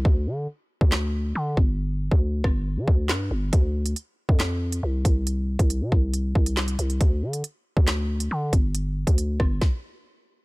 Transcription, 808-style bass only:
\new Staff \with { instrumentName = "808-style bass" } { \clef bass \time 4/4 \key g \dorian \tempo 4 = 138 d,8 d8 r8. d,4~ d,16 d8 g,,8~ | g,,8. d,8. g,,8. d16 d,8 g,8 g,,8 | d,4 r8. f,4~ f,16 c,8 c,8~ | c,8. c,8 c16 c,4 c,4 c,8 |
d,8 d8 r8. d,4~ d,16 d8 g,,8~ | g,,8. d,8. g,,8 r2 | }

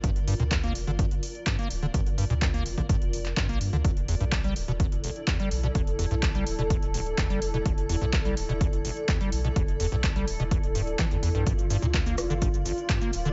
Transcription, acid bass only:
\new Staff \with { instrumentName = "Acid bass" } { \clef bass \time 4/4 \key g \lydian \tempo 4 = 126 g,16 r16 g,16 bes,16 f,16 bes16 r16 d16 g,16 r8. g,16 bes16 r16 d16 | g,16 r16 g,16 bes,16 f,16 bes16 r16 d16 g,16 r8. g,16 bes16 r16 d16 | e,16 r16 e,16 g,16 d,16 g16 r16 b,16 e,16 r16 e,,16 r16 e,16 g16 r16 b,16 | e,16 r16 e,16 g,16 d,16 g16 r16 b,16 e,16 r16 e,,16 r16 e,16 g16 r16 b,16 |
e,16 r16 e,16 g,16 d,16 g16 r16 b,16 e,16 r16 e,,16 r16 e,16 g16 r16 b,16 | e,16 r16 e,16 g,16 d,16 g16 r16 b,16 e,16 r16 g,16 r16 e16 e,16 e,16 g,16 | r8 g,16 bes,16 f,16 bes16 r16 d16 g,16 r16 g,,16 r16 g,16 bes16 r16 d16 | }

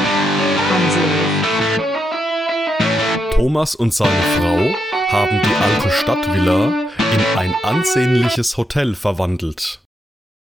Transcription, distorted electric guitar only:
\new Staff \with { instrumentName = "Distorted electric guitar" } { \clef bass \time 4/4 \key a \lydian \tempo 4 = 172 <g, d g>4. <g, d g>2~ <g, d g>8 | <a, e a>8 <a, e a>8 r2. | <a, e a>8 <a, e a>8 r2 r8 <d a d'>8 | <d a d'>8 r2. <d a d'>8 |
<d a d'>8 r2. r8 | <a, e a>8 <a, e a>8 r2. | }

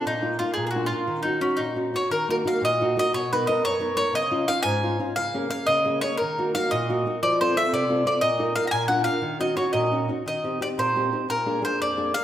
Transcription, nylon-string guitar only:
\new Staff \with { instrumentName = "Nylon-string guitar" } { \time 6/8 \key ees \minor \tempo 4. = 118 bes,8 <bes ees' f'>8 <bes ees' f'>8 bes,8 <bes d' f'>8 <bes d' f'>8 | ees8 <des' ees' ges'>8 <des' ees' ges'>8 bes,8 <des' ees' ges'>8 <des' ees' ges'>8 | ees8 <bes ees' ges'>8 <bes ees' ges'>8 bes,8 <bes ees' ges'>8 <bes ees' ges'>8 | b,8 <b dis' ais'>8 <b dis' ais'>8 fis,8 <b dis' ais'>8 <b dis' ais'>8 |
des8 <des' ees' f'>8 <des' ees' f'>8 aes,8 <des' ees' f'>8 <des' ees' f'>8 | des8 <bes des' aes'>8 <bes des' aes'>8 des8 <bes des' aes'>8 <bes des' aes'>8 | ees8 <bes ees' ges'>8 <bes ees' ges'>8 bes,8 <bes ees' ges'>8 <bes ees' ges'>8 | f8 <c' f' a'>8 <c' f' a'>8 c8 <c' f' a'>8 <c' f' a'>8 |
bes,8 <ees' f' bes'>8 <ees' f' bes'>8 bes,8 <d' f' bes'>8 <d' f' bes'>8 | ees8 <des' ees' ges'>8 <des' ees' ges'>8 bes,8 <des' ees' ges'>8 <des' ees' ges'>8 | \key ees \major ees8 <c' ees' g'>8 <c' ees' g'>8 bes,8 <c' ees' g'>8 <c' ees' g'>8 | bes,8 <bes d' aes'>8 <bes d' aes'>8 f,8 <bes d' aes'>8 <bes d' aes'>8 | }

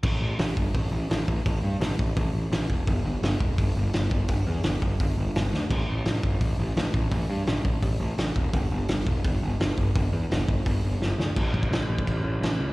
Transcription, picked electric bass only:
\new Staff \with { instrumentName = "Picked electric bass" } { \clef bass \time 4/4 \key g \lydian \tempo 4 = 170 a,,8 a,,8 a,,8 g,,8 a,,8 a,,8 a,,8 a,,8 | a,,8 g,8 a,,8 a,,8 a,,8 a,,8 a,,8 e,,8 | g,,8 g,,8 g,,8 e,,8 g,,8 g,,8 g,,8 g,,8 | g,,8 e,8 g,,8 g,,8 g,,8 g,,8 g,,8 d,8 |
a,,8 a,,8 a,,8 g,,8 a,,8 a,,8 a,,8 a,,8 | a,,8 g,8 a,,8 a,,8 a,,8 a,,8 a,,8 e,,8 | g,,8 g,,8 g,,8 e,,8 g,,8 g,,8 g,,8 g,,8 | g,,8 e,8 g,,8 g,,8 g,,8 g,,8 g,,8 d,8 |
a,,8 a,,8 a,,8 a,,8 a,,8 a,,8 a,,8 cis,8 | }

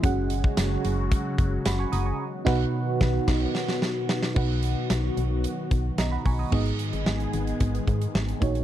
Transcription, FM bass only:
\new Staff \with { instrumentName = "FM bass" } { \clef bass \time 4/4 \key b \major \tempo 4 = 111 fis,,4 fis,,8 fis,,8. r16 fis,,8 fis,,8 fis,,8 | r8 b,,8 r8 b,,8 b,,8 r4. | b,,4 b,,8 b,,8. r16 b,,8 b,,8 b,,8 | gis,,8 r16 gis,,16 gis,,8 gis,,8 gis,,8 gis,8 gis,,8 ais,,8 | }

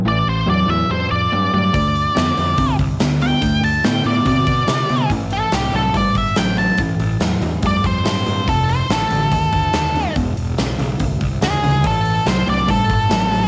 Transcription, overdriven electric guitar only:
\new Staff \with { instrumentName = "Overdriven electric guitar" } { \clef bass \time 4/4 \key a \minor \tempo 4 = 142 <a, e>4 <a, fis>8 <a, fis>8 <a, g>4 <a, fis>8 <a, fis>8 | <d a>4 <d b>8 <d b>8 <d c'>4 <d b>8 <d b>8 | <d a>4 <d b>8 <d b>8 <d c'>4 <d b>8 <d b>8 | <a, e>4 <a, fis>8 <a, fis>8 <a, g>4 <a, fis>8 <a, fis>8 |
<a, e>4 <a, fis>8 <a, fis>8 <a, g>4 <a, fis>8 <a, fis>8 | <f, c>4 <f, d>8 <f, d>8 <f, dis>4 <f, d>8 <f, d>8 | <e, b,>4 <e, cis>8 <e, cis>8 <e, d>4 <e, cis>8 <e, cis>8 | <a, e>4 <a, fis>8 <a, fis>8 <a, g>4 <a, fis>8 <a, fis>8 | }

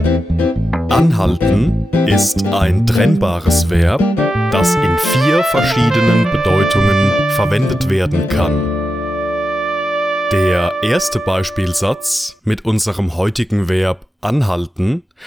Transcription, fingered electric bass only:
\new Staff \with { instrumentName = "Fingered electric bass" } { \clef bass \time 12/8 \key d \minor \tempo 4. = 116 e,8 r16 e,8 r16 a,,8 e,8. e8. e,16 r16 a,,8. a,,8 r16 e8 | g,8 r16 g,8 r16 e,8 bes,8. g8. g,16 r16 e,8. e,8 r16 g8 | d16 r16 a,8 r16 f8 d8 r2 c16 r16 d8 r16 f8~ | f16 d16 r16 d8 r16 c16 a,16 r16 c16 r16 d8. d8 r16 c16 c8 r16 d8. |
d,1.~ | d,1. | }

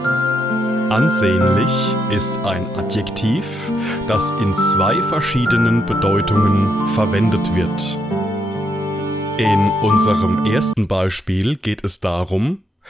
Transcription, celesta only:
\new Staff \with { instrumentName = "Celesta" } { \time 6/8 \key g \dorian \tempo 4. = 44 f'''4 f'''8 e'''4 r8 | r4. d'''8 e'''4 | f'''8 e'''8 d'''8 c'''4 r8 | r4. a''8 d'''4 | }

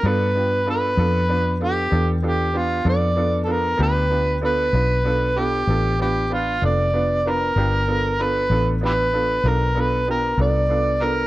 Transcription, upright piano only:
\new Staff \with { instrumentName = "Upright piano" } { \time 12/8 \key g \mixolydian \tempo 4. = 64 <b d' f' a'>8 <b d' f' g'>8 <b d' f' a'>8 <b d' f' a'>8 <b d' f' b'>8 <b d' f' a'>8 <b d' f' a'>8 <b d' f' a'>8 <b d' f' g'>8 <b d' f' a'>8 <b d' f' a'>8 <b d' f' a'>8 | <b d' f' g'>8 <b d' f' g'>8 <b d' f' a'>8 <b d' f' b'>8 <b d' f' a'>8 <b d' f' a'>8 <b d' f' a'>8 <b d' f' b'>8 <b d' f' b'>8 <b d' f' a'>8 <b d' f' b'>8 <b d' f' b'>8 | <b d' f' g'>8 <b d' f' a'>8 <b d' f' a'>8 <b d' f' a'>8 <b d' f' b'>8 <b d' f' a'>8 <b d' f' a'>8 <b d' f' a'>8 <b d' f' g'>8 <b d' f' a'>8 <b d' f' a'>8 <b d' f' a'>8 | }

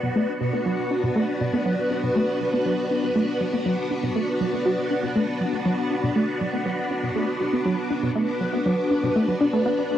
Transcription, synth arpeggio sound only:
\new Staff \with { instrumentName = "Synth arpeggio sound" } { \time 4/4 \key b \minor \tempo 4 = 120 b,16 a16 r16 b,16 b16 fis16 r16 d'16 b,16 a16 r16 b,16 b16 fis16 r16 d'16 | b,16 a16 r16 fis16 b16 fis16 r16 d'16 b,16 a16 r16 fis16 b16 fis16 r16 d'16 | b,16 a16 r16 fis16 b16 fis16 r16 d'16 b,16 a16 r16 fis16 b16 fis16 r16 d'16 | b,16 a16 r16 fis16 b16 fis16 r16 d'16 b,16 a16 r16 fis16 b16 fis16 r16 d'16 |
b,16 a16 r16 fis16 b16 fis16 r16 d'16 b,16 a16 fis16 d'16 a16 b16 r16 d'16 | }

